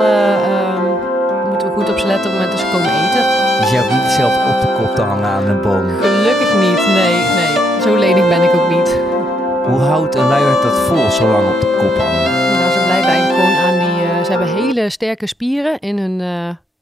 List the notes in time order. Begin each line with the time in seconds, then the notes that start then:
Already playing: F3 A#3 C4 D4 F4 A#4 C5
0.24 G3
0.51 F4
0.77 F3
1.02 C4
1.29 G3
1.54 A4
1.80 A2 E5
2.07 C4
2.33 G3
2.59 E4 F5
2.85 A2 G5
3.11 C4
3.38 G3
3.63 A4 A5
3.90 C3 G5
4.16 C4
4.42 G3
4.68 F4
4.94 C3
5.21 C4
5.47 G3
5.72 A#4
5.99 A#2 D5
6.25 D4
6.51 A#3
6.77 F4 E5
7.02 A#2 F5
7.29 D4
7.55 A#3 D5
7.81 A#4 C5
8.07 F3
8.33 C4
8.60 G3
8.86 F4
9.12 F3
9.38 C4
9.64 G3
9.90 A4
10.16 A2 D5
10.42 C4
10.69 G3
10.95 E4 E5
11.21 A2 C5
11.47 C4
11.73 G3
11.99 A4 E5
12.25 C3 F5
12.52 C4
12.78 G3
13.03 F4 G5
13.29 F3 A5
13.56 C4
13.82 G3
14.08 A4
14.34 A#2 A#4
14.60 D4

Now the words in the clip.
Uh, um, moeten we goed op ze letten op het moment dat ze komen eten. Dus jij hoeft niet zelf op de kop te hangen aan een boom? Gelukkig niet, nee, nee. Zo lenig ben ik ook niet. Hoe houdt een luiaard dat vol zo lang op de kop hangen? Nou, ze blijven eigenlijk gewoon aan die... Uh, ze hebben hele sterke spieren in hun, uh,